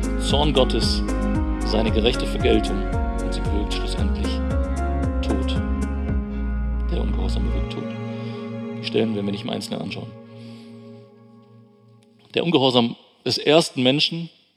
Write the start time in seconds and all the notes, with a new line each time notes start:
Already playing: G#1 G#3 A#3 D#4 G#4
0.03 C4, shaker
0.13 C5
0.20 F#4
0.30 G#3, kick, shaker
0.43 shaker
0.56 F#4, shaker
0.82 G#3, kick, shaker
1.08 C4, shaker
1.22 shaker
1.35 D#4, kick, shaker
1.61 F#4, shaker
1.87 F#1 F#3 C#4, kick, shaker
1.97 F5
2.14 C#4, shaker
2.40 F4 A#4, kick, shaker
2.53 shaker
2.66 F#4, shaker
2.93 A#3, kick, shaker
3.19 C#4, shaker
3.32 shaker
3.45 A#3, kick, shaker
3.71 F#4, shaker
3.98 C#2 C#3 G#3, kick, shaker
4.24 C4, shaker
4.50 C#4, kick, shaker
4.57 C5
4.64 shaker
4.77 F4, shaker
5.03 C4, kick, shaker
5.29 C4, shaker
5.42 shaker
5.56 G#3, kick, shaker
5.82 G#3, shaker
6.08 A#1 A#2 G#3, kick
6.16 A#3
6.25 G#4
6.33 C#5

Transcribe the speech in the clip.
Zorn Gottes, seine gerechte Vergeltung und sie bewirkt schlussendlich Tod. Der Ungehorsam bewirkt Tod. Die Stellen werden wir nicht im Einzelnen anschauen. Der Ungehorsam des ersten Menschen,